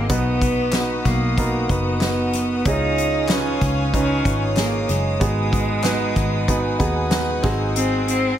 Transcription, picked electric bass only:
0.10 1.02 B1 medium
1.05 1.66 B1 loud
1.70 2.62 F#1 medium
2.65 3.57 C#2 medium
3.62 4.21 C#2 medium
4.25 4.85 G#1 medium
4.89 5.19 F#1 medium
5.21 6.13 G#1 medium
6.16 6.76 G#1 medium
6.80 7.40 D#2 medium
7.44 8.39 G#1 medium

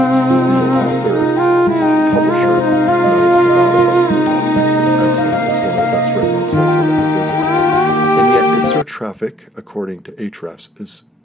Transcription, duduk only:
0.00 1.02 C4 loud
1.08 1.40 D#4 medium
1.39 1.68 F4 loud
1.69 2.31 D#4 loud
2.30 2.59 F4 medium
2.60 2.90 D#4 medium
2.88 4.11 F4 loud
4.10 4.40 D#4 loud
4.41 5.58 D#4 medium
6.52 6.84 F4 medium
6.82 7.43 D#4 medium
7.42 7.73 F4 medium
7.72 8.82 G4 loud

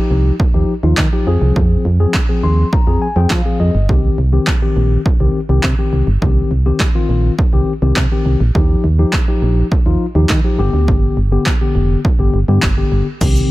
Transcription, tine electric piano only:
0.00 0.34 F3 medium
0.00 0.34 D#4 medium
0.00 0.34 G4 medium
0.54 0.73 F3 medium
0.54 0.73 D#4 medium
0.54 0.73 G4 medium
0.83 1.02 F3 medium
0.83 1.02 D#4 medium
0.83 1.02 F4 medium
1.13 1.26 F3 medium
1.13 1.27 D#4 medium
1.13 1.27 G4 medium
1.27 1.85 F3 medium
1.27 1.85 C4 medium
1.27 1.85 G#4 loud
2.00 2.19 F3 medium
2.00 2.19 C4 medium
2.00 2.19 G#4 medium
2.29 2.67 F3 medium
2.29 2.67 C4 medium
2.29 2.67 G#4 medium
2.43 2.70 C6 medium
2.73 3.00 A#5 medium
2.87 3.06 F3 medium
2.87 3.06 C4 medium
2.87 3.06 G#4 medium
3.02 3.15 G#5 medium
3.16 3.35 F3 medium
3.16 3.35 C4 medium
3.16 3.35 G#4 medium
3.16 3.30 G5 medium
3.31 3.58 F5 medium
3.45 3.74 F3 medium
3.45 3.74 C4 medium
3.45 3.74 G#4 medium
3.60 3.87 D#5 medium
3.89 4.18 D#3 medium
3.89 4.18 C4 medium
3.89 4.18 G4 medium
4.33 4.52 D#3 medium
4.33 4.52 C4 medium
4.33 4.52 G4 medium
4.62 5.00 D#3 medium
4.62 5.00 C4 medium
4.62 5.00 G4 medium
5.20 5.39 D#3 medium
5.20 5.39 C4 medium
5.20 5.39 G4 medium
5.49 5.68 D#3 medium
5.49 5.68 C4 medium
5.49 5.69 G4 medium
5.78 6.07 D#3 medium
5.78 6.07 C4 medium
5.78 6.07 G4 medium
6.22 6.50 D#3 medium
6.22 6.51 C4 medium
6.22 6.51 G4 medium
6.66 6.85 D#3 medium
6.66 6.85 C4 medium
6.66 6.85 G4 medium
6.95 7.33 D#3 medium
6.95 7.33 C4 medium
6.95 7.33 F4 medium
7.53 7.72 D#3 medium
7.53 7.72 C4 medium
7.53 7.72 G4 loud
7.82 8.01 D#3 medium
7.82 8.01 C4 medium
7.82 8.01 G4 medium
8.12 8.40 D#3 medium
8.12 8.40 C4 medium
8.12 8.40 G4 medium
8.55 8.84 F3 medium
8.55 8.84 D#4 medium
8.55 8.84 G4 medium
8.99 9.18 F3 medium
8.99 9.18 D#4 medium
8.99 9.18 G4 medium
9.28 9.66 F3 medium
9.28 9.66 D#4 medium
9.28 9.66 G4 medium
9.86 10.05 F3 medium
9.86 10.05 D#4 medium
9.86 10.05 F4 medium
10.15 10.34 F3 medium
10.15 10.34 D#4 medium
10.15 10.34 G4 medium
10.44 10.59 F3 medium
10.44 10.59 D#4 medium
10.44 10.58 G4 medium
10.59 11.17 D3 medium
10.59 11.17 B3 medium
10.59 11.17 G4 loud
11.32 11.51 D3 medium
11.32 11.51 B3 medium
11.32 11.51 G4 medium
11.61 11.99 D3 medium
11.61 11.99 B3 medium
11.61 11.99 G4 medium
12.19 12.38 D3 medium
12.19 12.38 B3 medium
12.19 12.38 G4 medium
12.48 12.67 D3 medium
12.48 12.67 B3 medium
12.48 12.67 G4 medium
12.77 13.06 D3 medium
12.77 13.06 B3 medium
12.77 13.06 G4 medium
13.21 13.50 D#3 medium
13.21 13.50 C4 medium
13.21 13.50 G4 medium

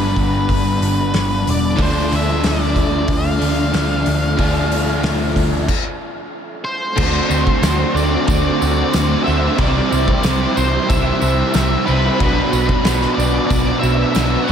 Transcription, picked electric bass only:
0.00 0.16 G1 medium
0.17 0.48 G1 medium
0.49 0.80 G1 medium
0.81 1.12 G1 medium
1.14 1.45 G1 medium
1.46 1.77 E1 medium
1.79 2.10 D2 medium
2.12 2.43 D2 medium
2.44 3.07 D2 medium
3.09 3.40 D2 medium
3.41 3.72 D2 medium
3.74 4.05 D2 medium
4.07 4.38 D2 medium
4.39 5.02 D2 medium
5.03 5.35 D2 medium
5.36 5.67 D2 medium
6.98 7.18 D2 loud
7.30 7.50 D2 medium
7.62 7.82 D2 medium
7.94 8.15 D2 medium
8.29 8.48 D2 medium
8.62 8.82 D2 medium
8.94 9.14 D2 loud
9.27 9.47 D2 loud
9.59 9.79 C2 loud
9.92 10.12 C2 medium
10.24 10.44 C2 medium
10.57 10.77 C2 medium
10.90 11.10 C2 loud
11.22 11.42 C2 medium
11.55 11.75 C2 medium
11.88 12.08 C2 medium
12.20 12.40 B1 loud
12.53 12.73 B1 medium
12.85 13.05 B1 medium
13.18 13.38 B1 medium
13.50 13.70 B1 loud
13.83 14.03 B1 medium
14.16 14.36 B1 medium

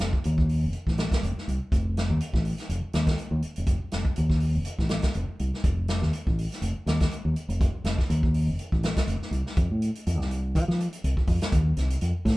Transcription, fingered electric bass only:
0.00 0.10 F1 medium
0.25 0.65 D#2 medium
0.64 0.72 F1 medium
0.87 1.05 A1 medium
1.11 muted fingered electric bass stroke soft
1.23 1.33 F1 medium
1.36 muted fingered electric bass stroke soft
1.48 1.58 C2 medium
1.72 2.11 F1 medium
2.10 2.18 D#2 medium
2.33 2.52 A1 medium
2.69 2.80 F1 medium
2.84 muted fingered electric bass stroke soft
2.94 3.13 D#2 medium
3.31 3.40 D#2 medium
3.44 muted fingered electric bass stroke soft
3.58 3.76 F1 medium
3.93 4.03 F1 medium
4.18 4.57 D#2 medium
4.55 4.64 F1 medium
4.79 4.98 A1 medium
5.15 5.25 F1 medium
5.40 5.50 C2 medium
5.64 6.03 F1 medium
6.02 6.11 D#2 medium
6.27 6.46 A1 medium
6.62 6.72 F1 medium
6.76 muted fingered electric bass stroke soft
6.86 7.05 D#2 medium
7.25 7.33 D#2 medium
7.36 muted fingered electric bass stroke soft
7.48 7.67 F1 medium
7.84 7.95 F1 medium
8.10 8.48 D#2 medium
8.47 8.56 F1 medium
8.72 8.91 A1 medium
9.07 9.18 F1 medium
9.20 muted fingered electric bass stroke soft
9.31 9.42 C2 medium
9.57 9.67 F2 medium
9.71 9.89 A2 medium
10.07 10.18 F2 medium
10.18 10.57 C2 medium
10.55 10.65 F3 medium
10.68 10.86 F3 medium
11.04 11.14 C2 medium
11.17 muted fingered electric bass stroke soft
11.27 11.38 F2 medium
11.53 11.71 D#2 loud
11.77 11.95 C2 medium
12.02 12.12 F2 medium
12.25 12.37 A2 medium

